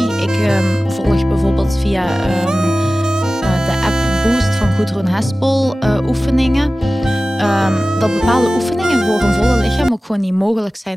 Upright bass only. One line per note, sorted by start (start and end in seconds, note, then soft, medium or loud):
0.00 0.87 G2 medium
1.04 1.88 C2 loud
2.02 2.21 G2 medium
2.24 3.26 G2 medium
3.42 4.26 C2 medium
4.40 4.59 G2 medium
4.63 5.65 G2 medium
5.83 6.66 C2 medium
6.82 7.00 G2 medium
7.03 8.05 G2 medium
8.22 9.05 F2 medium
9.20 9.38 C2 medium
9.42 9.88 C2 medium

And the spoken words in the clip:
Ik um, volg bijvoorbeeld via um, uh, de app Boost van Goedroen Hespel uh, oefeningen. dat bepaalde oefeningen voor een volle lichaam ook gewoon niet mogelijk zijn.